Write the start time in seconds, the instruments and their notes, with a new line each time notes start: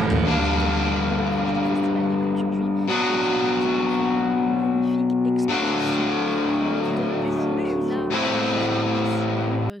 Already playing: picked electric bass F#1, overdriven electric guitar A2 E3 A3 C4 E4
0.10 floor tom
0.25 overdriven electric guitar G2 D3 G3 A#3 D4
2.88 overdriven electric guitar B2 F#3 B3 D4
5.48 overdriven electric guitar D3 F#3 A3 D4
8.11 overdriven electric guitar A2 E3 A3 C4 E4